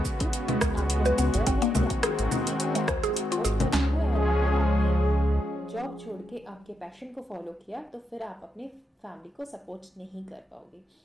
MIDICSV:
0, 0, Header, 1, 6, 480
1, 0, Start_track
1, 0, Key_signature, -5, "major"
1, 0, Tempo, 566038
1, 1244, Time_signature, 4, 2, 24, 8
1, 7625, End_track
2, 0, Start_track
2, 0, Title_t, "Synth pluck"
2, 0, Program_c, 0, 84
2, 0, Note_on_c, 0, 68, 88
2, 272, Note_off_c, 0, 68, 0
2, 414, Note_on_c, 0, 56, 82
2, 512, Note_off_c, 0, 56, 0
2, 522, Note_on_c, 0, 56, 78
2, 648, Note_off_c, 0, 56, 0
2, 895, Note_on_c, 0, 71, 76
2, 957, Note_off_c, 0, 71, 0
2, 1003, Note_on_c, 0, 59, 69
2, 1128, Note_off_c, 0, 59, 0
2, 1244, Note_on_c, 0, 60, 79
2, 1368, Note_off_c, 0, 60, 0
2, 1374, Note_on_c, 0, 58, 107
2, 1478, Note_off_c, 0, 58, 0
2, 1484, Note_on_c, 0, 56, 80
2, 1608, Note_off_c, 0, 56, 0
2, 1723, Note_on_c, 0, 68, 94
2, 2193, Note_off_c, 0, 68, 0
2, 2335, Note_on_c, 0, 56, 79
2, 2433, Note_off_c, 0, 56, 0
2, 2442, Note_on_c, 0, 72, 101
2, 2567, Note_off_c, 0, 72, 0
2, 2573, Note_on_c, 0, 68, 107
2, 2636, Note_off_c, 0, 68, 0
2, 2814, Note_on_c, 0, 65, 76
2, 2918, Note_off_c, 0, 65, 0
2, 2921, Note_on_c, 0, 68, 76
2, 2997, Note_off_c, 0, 68, 0
2, 3162, Note_on_c, 0, 61, 83
2, 3386, Note_off_c, 0, 61, 0
2, 7625, End_track
3, 0, Start_track
3, 0, Title_t, "Analog synth pad"
3, 0, Program_c, 1, 89
3, 0, Note_on_c, 1, 49, 85
3, 0, Note_on_c, 1, 56, 83
3, 0, Note_on_c, 1, 59, 81
3, 0, Note_on_c, 1, 66, 94
3, 1224, Note_off_c, 1, 49, 0
3, 1225, Note_off_c, 1, 59, 0
3, 1241, Note_on_c, 1, 51, 88
3, 1241, Note_on_c, 1, 60, 79
3, 3129, Note_off_c, 1, 56, 0
3, 3130, Note_off_c, 1, 66, 0
3, 3143, Note_off_c, 1, 51, 0
3, 3143, Note_off_c, 1, 60, 0
3, 3160, Note_on_c, 1, 68, 102
3, 3161, Note_on_c, 1, 53, 88
3, 3161, Note_on_c, 1, 61, 87
3, 3163, Note_on_c, 1, 56, 85
3, 5726, Note_off_c, 1, 68, 0
3, 5727, Note_off_c, 1, 53, 0
3, 5727, Note_off_c, 1, 61, 0
3, 5728, Note_off_c, 1, 56, 0
3, 7625, End_track
4, 0, Start_track
4, 0, Title_t, "Analog synth bass"
4, 0, Program_c, 2, 38
4, 655, Note_on_c, 2, 37, 107
4, 957, Note_off_c, 2, 37, 0
4, 1005, Note_on_c, 2, 37, 100
4, 1100, Note_off_c, 2, 37, 0
4, 1135, Note_on_c, 2, 32, 87
4, 1215, Note_off_c, 2, 32, 0
4, 1245, Note_on_c, 2, 32, 103
4, 1340, Note_off_c, 2, 32, 0
4, 1483, Note_on_c, 2, 36, 89
4, 1579, Note_off_c, 2, 36, 0
4, 1855, Note_on_c, 2, 32, 93
4, 1934, Note_off_c, 2, 32, 0
4, 2923, Note_on_c, 2, 32, 99
4, 3105, Note_off_c, 2, 32, 0
4, 3164, Note_on_c, 2, 37, 102
4, 4570, Note_off_c, 2, 37, 0
4, 7625, End_track
5, 0, Start_track
5, 0, Title_t, "Udu"
5, 524, Note_on_c, 9, 64, 93
5, 609, Note_off_c, 9, 64, 0
5, 1133, Note_on_c, 9, 64, 97
5, 1218, Note_off_c, 9, 64, 0
5, 1481, Note_on_c, 9, 64, 85
5, 1566, Note_off_c, 9, 64, 0
5, 2443, Note_on_c, 9, 64, 81
5, 2527, Note_off_c, 9, 64, 0
5, 7625, End_track
6, 0, Start_track
6, 0, Title_t, "Drums"
6, 43, Note_on_c, 9, 82, 74
6, 45, Note_on_c, 9, 36, 58
6, 128, Note_off_c, 9, 82, 0
6, 129, Note_off_c, 9, 36, 0
6, 172, Note_on_c, 9, 42, 51
6, 174, Note_on_c, 9, 82, 31
6, 176, Note_on_c, 9, 36, 103
6, 257, Note_off_c, 9, 42, 0
6, 258, Note_off_c, 9, 82, 0
6, 261, Note_off_c, 9, 36, 0
6, 281, Note_on_c, 9, 42, 72
6, 283, Note_on_c, 9, 82, 46
6, 366, Note_off_c, 9, 42, 0
6, 368, Note_off_c, 9, 82, 0
6, 410, Note_on_c, 9, 42, 33
6, 410, Note_on_c, 9, 64, 81
6, 495, Note_off_c, 9, 42, 0
6, 495, Note_off_c, 9, 64, 0
6, 520, Note_on_c, 9, 37, 77
6, 521, Note_on_c, 9, 82, 77
6, 525, Note_on_c, 9, 36, 91
6, 605, Note_off_c, 9, 37, 0
6, 606, Note_off_c, 9, 82, 0
6, 610, Note_off_c, 9, 36, 0
6, 654, Note_on_c, 9, 82, 34
6, 739, Note_off_c, 9, 82, 0
6, 761, Note_on_c, 9, 42, 71
6, 762, Note_on_c, 9, 82, 45
6, 845, Note_off_c, 9, 42, 0
6, 847, Note_off_c, 9, 82, 0
6, 894, Note_on_c, 9, 82, 28
6, 979, Note_off_c, 9, 82, 0
6, 1003, Note_on_c, 9, 82, 78
6, 1088, Note_off_c, 9, 82, 0
6, 1134, Note_on_c, 9, 42, 32
6, 1135, Note_on_c, 9, 82, 32
6, 1219, Note_off_c, 9, 42, 0
6, 1220, Note_off_c, 9, 82, 0
6, 1243, Note_on_c, 9, 42, 67
6, 1244, Note_on_c, 9, 82, 44
6, 1245, Note_on_c, 9, 36, 118
6, 1328, Note_off_c, 9, 42, 0
6, 1329, Note_off_c, 9, 82, 0
6, 1330, Note_off_c, 9, 36, 0
6, 1373, Note_on_c, 9, 42, 35
6, 1375, Note_on_c, 9, 82, 30
6, 1458, Note_off_c, 9, 42, 0
6, 1460, Note_off_c, 9, 82, 0
6, 1482, Note_on_c, 9, 64, 82
6, 1484, Note_on_c, 9, 82, 74
6, 1567, Note_off_c, 9, 64, 0
6, 1569, Note_off_c, 9, 82, 0
6, 1612, Note_on_c, 9, 42, 30
6, 1614, Note_on_c, 9, 82, 32
6, 1617, Note_on_c, 9, 36, 58
6, 1697, Note_off_c, 9, 42, 0
6, 1699, Note_off_c, 9, 82, 0
6, 1702, Note_off_c, 9, 36, 0
6, 1722, Note_on_c, 9, 37, 81
6, 1722, Note_on_c, 9, 42, 70
6, 1724, Note_on_c, 9, 82, 45
6, 1807, Note_off_c, 9, 37, 0
6, 1807, Note_off_c, 9, 42, 0
6, 1809, Note_off_c, 9, 82, 0
6, 1854, Note_on_c, 9, 42, 46
6, 1856, Note_on_c, 9, 82, 30
6, 1939, Note_off_c, 9, 42, 0
6, 1940, Note_off_c, 9, 82, 0
6, 1962, Note_on_c, 9, 64, 65
6, 1964, Note_on_c, 9, 82, 82
6, 2047, Note_off_c, 9, 64, 0
6, 2049, Note_off_c, 9, 82, 0
6, 2094, Note_on_c, 9, 42, 49
6, 2095, Note_on_c, 9, 82, 34
6, 2178, Note_off_c, 9, 42, 0
6, 2180, Note_off_c, 9, 82, 0
6, 2203, Note_on_c, 9, 42, 70
6, 2204, Note_on_c, 9, 82, 43
6, 2288, Note_off_c, 9, 42, 0
6, 2289, Note_off_c, 9, 82, 0
6, 2334, Note_on_c, 9, 42, 33
6, 2336, Note_on_c, 9, 82, 31
6, 2419, Note_off_c, 9, 42, 0
6, 2421, Note_off_c, 9, 82, 0
6, 2442, Note_on_c, 9, 37, 83
6, 2444, Note_on_c, 9, 82, 74
6, 2446, Note_on_c, 9, 36, 98
6, 2527, Note_off_c, 9, 37, 0
6, 2528, Note_off_c, 9, 82, 0
6, 2531, Note_off_c, 9, 36, 0
6, 2574, Note_on_c, 9, 42, 35
6, 2575, Note_on_c, 9, 82, 34
6, 2658, Note_off_c, 9, 42, 0
6, 2660, Note_off_c, 9, 82, 0
6, 2684, Note_on_c, 9, 42, 71
6, 2685, Note_on_c, 9, 82, 45
6, 2769, Note_off_c, 9, 42, 0
6, 2770, Note_off_c, 9, 82, 0
6, 2814, Note_on_c, 9, 42, 33
6, 2816, Note_on_c, 9, 82, 30
6, 2899, Note_off_c, 9, 42, 0
6, 2900, Note_off_c, 9, 82, 0
6, 2924, Note_on_c, 9, 82, 75
6, 3009, Note_off_c, 9, 82, 0
6, 3054, Note_on_c, 9, 42, 35
6, 3054, Note_on_c, 9, 64, 86
6, 3056, Note_on_c, 9, 82, 33
6, 3139, Note_off_c, 9, 42, 0
6, 3139, Note_off_c, 9, 64, 0
6, 3141, Note_off_c, 9, 82, 0
6, 3165, Note_on_c, 9, 38, 107
6, 3165, Note_on_c, 9, 39, 87
6, 3249, Note_off_c, 9, 38, 0
6, 3249, Note_off_c, 9, 39, 0
6, 7625, End_track
0, 0, End_of_file